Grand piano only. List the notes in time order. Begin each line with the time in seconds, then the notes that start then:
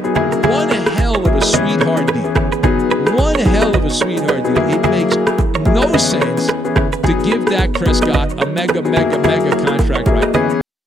0.04 F#3 B3 D#4 G#4
0.15 F#3 A#3 E4 G#4
0.43 F#3 A#3 E4 G#4
1.25 F#3 A#3 E4 G#4
1.53 E3 B3 C#4 G#4
2.24 E3 B3 C#4 G#4
2.63 F#3 B3 D#4 G#4
3.46 F#3 B3 D#4 G#4
4.44 F#3 B3 D#4 G#4
4.55 F#3 A#3 E4 G#4
4.83 F#3 A#3 E4 G#4
5.66 F#3 A#3 E4 G#4
5.93 E3 B3 C#4 G#4
6.64 E3 B3 C#4 G#4
7.03 F#3 B3 D#4 G#4
7.86 F#3 B3 D#4 G#4
8.84 F#3 B3 D#4 G#4
8.96 F#3 A#3 E4 G#4
9.23 F#3 A#3 E4 G#4
10.06 F#3 A#3 E4 G#4
10.34 E3 B3 C#4 G#4